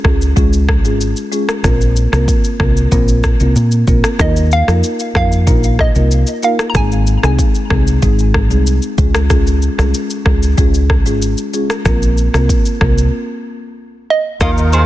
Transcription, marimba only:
0.04 0.29 G#3 medium
0.04 0.29 C#4 medium
0.04 0.29 F4 medium
0.04 0.29 G#4 medium
0.36 0.61 G#3 medium
0.36 0.61 C#4 medium
0.36 0.61 F4 medium
0.36 0.61 G#4 loud
0.85 1.08 G#3 medium
0.85 1.09 C#4 medium
0.85 1.09 F4 medium
0.85 1.09 G#4 medium
1.32 1.56 G#3 medium
1.32 1.56 C#4 medium
1.32 1.56 F4 medium
1.32 1.57 G#4 medium
1.64 2.09 A#3 medium
1.64 2.09 C4 medium
1.64 2.09 F4 medium
1.64 2.09 A#4 loud
2.12 2.36 A#3 medium
2.12 2.36 C4 medium
2.12 2.36 F4 medium
2.12 2.36 A#4 medium
2.60 2.84 A#3 medium
2.60 2.84 C4 medium
2.60 2.84 F4 medium
2.60 2.84 A#4 medium
2.91 3.16 A#3 medium
2.91 3.16 C4 medium
2.91 3.16 F4 medium
2.91 3.16 A#4 loud
3.40 3.64 A#3 medium
3.40 3.64 C4 medium
3.40 3.64 F4 medium
3.40 3.64 A#4 medium
3.87 4.12 A#3 medium
3.87 4.12 C4 medium
3.87 4.12 F4 medium
3.87 4.12 A#4 medium
4.19 4.64 A#3 medium
4.19 4.64 D#4 medium
4.19 4.64 F4 medium
4.19 4.64 A#4 loud
4.68 4.92 A#3 medium
4.68 4.92 D#4 medium
4.68 4.92 F4 medium
4.68 4.92 A#4 medium
5.15 5.39 A#3 medium
5.15 5.40 D#4 medium
5.15 5.40 F4 medium
5.15 5.40 A#4 medium
5.47 5.71 A#3 medium
5.47 5.71 D#4 medium
5.47 5.72 F4 medium
5.47 5.72 A#4 loud
5.96 6.19 A#3 medium
5.96 6.19 D#4 medium
5.96 6.19 F4 medium
5.96 6.20 A#4 medium
6.43 6.67 A#3 medium
6.43 6.67 D#4 medium
6.43 6.67 F4 medium
6.43 6.67 A#4 medium
6.75 7.19 G#3 medium
6.75 7.19 C4 medium
6.75 7.19 D#4 medium
6.75 7.20 G#4 loud
7.23 7.47 G#3 medium
7.23 7.47 C4 medium
7.23 7.47 D#4 medium
7.23 7.47 G#4 medium
7.70 7.95 G#3 medium
7.70 7.95 C4 medium
7.70 7.95 D#4 medium
7.70 7.95 G#4 medium
8.02 8.27 G#3 medium
8.02 8.27 C4 medium
8.02 8.27 D#4 medium
8.02 8.27 G#4 loud
8.51 8.74 G#3 medium
8.51 8.75 C4 medium
8.51 8.75 D#4 medium
8.51 8.75 G#4 medium
8.98 9.22 G#3 medium
8.98 9.22 C#4 medium
8.98 9.23 F4 medium
8.98 9.23 G#4 medium
9.30 9.75 G#3 medium
9.30 9.75 C#4 medium
9.30 9.75 F4 medium
9.30 9.75 G#4 loud
9.78 10.02 G#3 medium
9.78 10.02 C#4 medium
9.78 10.02 F4 medium
9.78 10.02 G#4 medium
10.26 10.50 G#3 medium
10.26 10.50 C#4 medium
10.26 10.50 F4 medium
10.26 10.50 G#4 medium
10.58 10.82 G#3 medium
10.58 10.82 C#4 medium
10.58 10.82 F4 medium
10.58 10.82 G#4 loud
11.06 11.30 G#3 medium
11.06 11.30 C#4 medium
11.06 11.30 F4 medium
11.06 11.30 G#4 medium
11.53 11.78 G#3 medium
11.53 11.78 C#4 medium
11.53 11.78 F4 medium
11.53 11.78 G#4 medium
11.85 12.30 A#3 medium
11.85 12.30 C4 medium
11.85 12.30 F4 medium
11.85 12.30 A#4 medium
12.34 12.58 A#3 medium
12.34 12.58 C4 medium
12.34 12.58 F4 medium
12.34 12.58 A#4 medium
12.81 13.05 A#3 medium
12.81 13.06 C4 medium
12.81 13.06 F4 medium
12.81 13.06 A#4 medium
14.41 14.85 A#3 medium
14.41 14.85 D#4 medium
14.41 14.85 F4 medium
14.41 14.85 A#4 loud

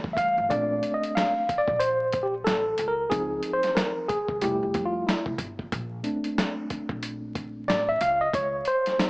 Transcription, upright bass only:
0.38 0.48 G1 medium
0.51 0.77 A#1 loud
1.68 2.42 A#1 medium
2.46 2.72 A1 medium
2.79 3.05 C#2 loud
3.12 3.38 C#2 loud
4.29 4.39 C2 medium
4.43 4.58 F1 loud
4.62 4.72 F1 medium
4.75 5.01 F2 loud
5.26 5.37 C2 medium
5.39 5.65 G1 medium
5.73 5.98 A#1 loud
6.89 7.64 A#1 medium
7.68 7.94 A1 medium
8.01 8.27 C#2 loud
8.34 8.59 C#2 loud

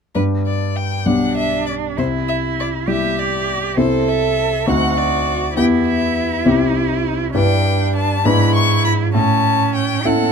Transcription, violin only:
0.15 0.23 B4 medium
0.46 0.77 D5 medium
0.76 1.07 G5 medium
1.06 1.36 F#5 medium
1.37 1.66 E5 medium
1.66 1.74 D5 medium
1.98 2.06 C5 medium
2.28 2.36 E5 medium
2.60 2.68 D5 medium
2.89 3.20 E5 medium
3.19 3.76 D5 medium
3.77 4.10 C5 medium
4.08 4.70 E5 medium
4.69 4.99 F#5 medium
4.97 5.56 D5 medium
5.57 5.65 G5 medium
5.87 6.45 E5 medium
7.35 7.92 G5 medium
7.96 8.27 A5 medium
8.25 8.54 B5 medium
8.55 8.84 C#6 medium
8.85 8.93 B5 medium
9.14 9.73 A5 medium
9.75 10.08 G5 medium
10.06 10.31 F#5 medium

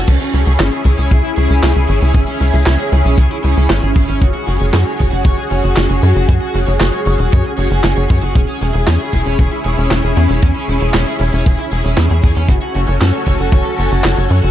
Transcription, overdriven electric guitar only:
0.08 0.12 C#4 medium
0.21 0.31 C#4 medium
0.34 0.38 C#4 loud
0.47 0.51 G#4 loud
0.59 0.66 C#4 medium
0.72 0.79 G#4 medium
0.85 0.92 G#4 medium
0.98 1.08 C#4 loud
1.11 1.21 G#4 medium
1.24 1.28 E4 loud
1.37 1.47 G#4 loud
1.50 1.60 C#4 medium
1.63 1.69 C#4 medium
1.76 1.82 G#4 medium
1.89 1.95 G#4 medium
2.02 2.12 C#4 loud
2.15 2.19 C#4 medium
2.28 2.37 C#4 medium
2.41 2.45 C#4 loud
2.53 2.57 G#4 loud
2.66 2.73 C#4 medium
2.79 2.86 G#4 medium
2.92 2.99 G#4 medium
3.05 3.15 C#4 loud
3.18 3.28 G#4 medium
3.31 3.35 E4 loud
3.44 3.54 G#4 loud
3.57 3.67 C#4 medium
3.70 3.76 C#4 medium
3.83 3.89 G#4 medium
3.96 4.02 G#4 medium
4.09 4.18 C#4 loud
4.22 4.26 F#4 medium
4.35 4.44 F#4 medium
4.48 4.51 F#4 loud
4.61 4.64 C#5 loud
4.73 4.80 F#4 medium
4.86 4.93 C#5 medium
4.99 5.06 C#5 medium
5.12 5.22 F#4 loud
5.25 5.35 C#5 medium
5.38 5.42 G#4 loud
5.51 5.61 C#5 loud
5.64 5.74 F#4 medium
5.77 5.83 F#4 medium
5.90 5.96 C#5 medium
6.03 6.09 C#5 medium
6.16 6.25 F#4 loud
6.29 6.33 F#4 medium
6.42 6.51 F#4 medium
6.55 6.58 F#4 loud
6.67 6.71 C#5 loud
6.80 6.87 F#4 medium
6.93 7.00 C#5 medium
7.06 7.13 C#5 medium
7.19 7.29 F#4 loud
7.32 7.42 C#5 medium
7.45 7.49 G#4 loud
7.58 7.68 C#5 loud
7.71 7.81 F#4 medium
7.84 7.90 F#4 medium
7.97 8.03 C#5 medium
8.10 8.16 C#5 medium
8.23 8.32 F#4 loud
8.36 8.39 C#4 medium
8.49 8.58 C#4 medium
8.61 8.65 C#4 loud
8.74 8.78 G#4 loud
8.87 8.94 C#4 medium
9.00 9.07 G#4 medium
9.13 9.20 G#4 medium
9.26 9.36 C#4 loud
9.39 9.49 G#4 medium
9.52 9.56 E4 loud
9.65 9.75 G#4 loud
9.78 9.88 C#4 medium
9.91 9.97 C#4 medium
10.04 10.10 G#4 medium
10.17 10.23 G#4 medium
10.30 10.39 C#4 loud
10.43 10.46 C#4 medium
10.56 10.65 C#4 medium
10.68 10.72 C#4 loud
10.81 10.85 G#4 loud
10.94 11.01 C#4 medium
11.07 11.14 G#4 medium
11.20 11.27 G#4 medium
11.33 11.43 C#4 loud
11.46 11.56 G#4 medium
11.59 11.63 E4 loud
11.72 11.81 G#4 loud
11.85 11.94 C#4 medium
11.98 12.04 C#4 medium
12.11 12.17 G#4 medium
12.24 12.30 G#4 medium
12.36 12.46 C#4 loud
12.49 12.53 F#4 medium
12.62 12.72 F#4 medium
12.75 12.79 F#4 loud
12.88 12.92 C#5 loud
13.01 13.07 F#4 medium
13.14 13.20 C#5 medium
13.27 13.33 C#5 medium
13.40 13.50 F#4 loud
13.53 13.62 C#5 medium
13.66 13.70 A4 loud
13.78 13.88 C#5 loud
13.91 14.01 F#4 medium
14.04 14.11 F#4 medium
14.17 14.24 C#5 medium
14.30 14.37 C#5 medium
14.43 14.51 F#4 loud

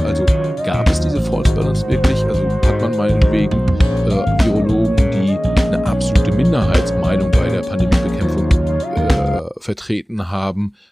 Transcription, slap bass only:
0.00 0.20 D#2 medium
0.28 0.50 D#3 loud
0.74 0.83 A#2 medium
0.86 1.08 D#2 medium
1.16 1.38 A1 loud
1.45 1.79 G#1 loud
1.91 2.01 F#1 medium
2.04 2.26 G#1 loud
2.34 2.55 G#1 medium
2.63 2.85 G#2 loud
3.09 3.18 G#1 medium
3.22 3.44 G#1 medium
3.51 3.73 B1 medium
3.81 4.15 A#1 loud
4.26 4.36 G#1 medium
4.39 4.61 A#1 medium
4.69 4.91 A#1 medium
4.98 5.20 A#2 loud
5.44 5.54 A#1 medium
5.57 5.79 A#1 medium
5.86 6.08 B1 medium
6.16 6.50 A#1 loud
6.61 6.71 G#1 medium
6.75 6.96 A#1 loud
7.04 7.26 A#1 medium
7.33 7.55 A#2 loud
7.79 7.89 A#1 medium
7.92 8.14 A#1 medium
8.22 8.78 D#2 medium
8.97 9.06 D#2 medium
9.10 9.32 C#2 loud

